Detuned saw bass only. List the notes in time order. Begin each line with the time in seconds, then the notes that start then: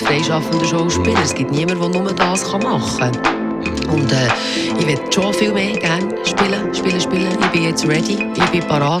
0.00 A2
0.38 C2
0.53 C2
0.64 F1
1.42 F1
2.09 C2
2.73 A1
3.51 A1
4.55 E1
4.70 A2
4.81 F1
5.60 F1
6.27 C2
6.90 A1
7.68 A1
8.73 E1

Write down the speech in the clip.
freischaffender Schauspieler. Mhm. Es gibt niemanden, der nur das machen kann. Mhm. Und äh, ich würde schon viel mehr gerne spielen, spielen, spielen. Ich bin jetzt ready, ich bin parat.